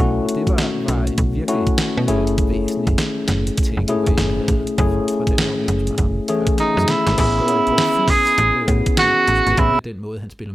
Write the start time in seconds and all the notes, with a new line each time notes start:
0.00 B1 A3 C#4 E4 F#4
0.29 closed hi-hat
0.47 B1, kick, closed hi-hat
0.58 snare, closed hi-hat
0.88 B1, closed hi-hat
1.07 closed hi-hat
1.18 B1, kick, closed hi-hat
1.48 A3 C#4 E4 F#4, closed hi-hat
1.67 kick, closed hi-hat
1.78 snare, closed hi-hat
1.97 B2
2.08 F#1 A3 C#4 E4 G#4, closed hi-hat
2.27 closed hi-hat
2.38 kick, closed hi-hat
2.68 closed hi-hat
2.87 F#1, kick, closed hi-hat
2.98 snare, closed hi-hat
3.28 F#1, snare, closed hi-hat
3.47 closed hi-hat
3.58 kick, closed hi-hat
3.77 F#1
3.88 A3 C#4 E4 G#4, closed hi-hat
4.06 E1, kick, closed hi-hat
4.18 F#1, snare, closed hi-hat
4.48 A1, kick, closed hi-hat
4.67 closed hi-hat
4.78 F#1 A3 C#4 E4 G#4, kick, closed hi-hat
5.08 closed hi-hat
5.27 F#1, kick, closed hi-hat
5.38 snare, closed hi-hat
5.68 F#1, closed hi-hat
5.87 closed hi-hat
5.98 F#1, kick, closed hi-hat
6.28 E3 A3 C#4 G#4, closed hi-hat
6.47 kick, closed hi-hat
6.58 D#4, snare, closed hi-hat
6.77 F#2
6.88 E4, snare, closed hi-hat
7.07 G#1, snare, closed hi-hat
7.17 A1 B3 C#4 E4 G#4, kick, closed hi-hat, crash
7.47 B3 C#4 E4 G#4, closed hi-hat
7.67 A1, closed hi-hat
7.78 snare, closed hi-hat
8.08 G#4, kick, snare, open hi-hat
8.27 closed hi-hat
8.38 A1, closed hi-hat
8.67 A2 B3 C#4 E4 G#4, kick, closed hi-hat
8.86 kick, closed hi-hat
8.97 F#4, snare, closed hi-hat
9.27 A1, closed hi-hat
9.47 G#1, closed hi-hat
9.57 A1 B3 C#4 E4 G#4, kick, closed hi-hat